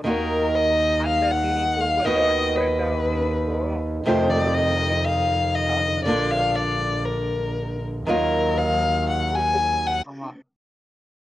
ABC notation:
X:1
M:4/4
L:1/8
Q:1/4=119
K:Ebm
V:1 name="Violin"
B2 e2 f g2 f | ^d2 =B4- B z | =c =d e2 f2 e2 | =d f d2 B3 z |
B2 f2 g a2 g |]
V:2 name="Nylon-string guitar"
[E,B,EG]8 | [^D,=B,^F]8 | [=C,E,=A,=CF]8 | [=D,B,=DF]8 |
[E,G,B,F]8 |]
V:3 name="Double bass" clef=bass
E,,8 | ^D,,8 | F,,8 | B,,,8 |
E,,8 |]